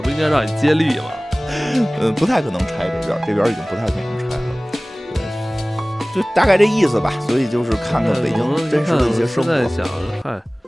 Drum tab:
CC |x-----|------|------|------|
HH |--x-x-|x-x-x-|x-x-x-|x-x-x-|
SD |----o-|----o-|----o-|----o-|
BD |o-----|o-----|o-----|o-----|

CC |------|------|------|------|
HH |x-x-x-|x-x-x-|x-x-x-|x-x-x-|
SD |----o-|----o-|----o-|----o-|
BD |o-----|o-----|o-----|o-----|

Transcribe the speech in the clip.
不应该让你接力吗？嗯，不太可能拆这边，这边已经不太可能拆了。对，就大概这意思吧。所以就是看看北京真实的一些生活，想嗨，